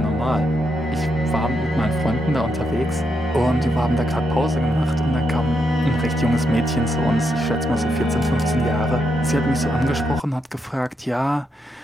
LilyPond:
<<
  \new Staff \with { instrumentName = "Synth texture" } { \time 4/4 \key ees \minor \tempo 4 = 47 ges''1~ | ges''1 | }
  \new Staff \with { instrumentName = "Cello" } { \time 4/4 \key ees \minor ges2 f4 ges8 bes8 | ces'4 bes4 aes4 ces'8 bes8 | }
  \new Staff \with { instrumentName = "Synth drone" } { \clef bass \time 4/4 \key ees \minor ees,1~ | ees,1 | }
>>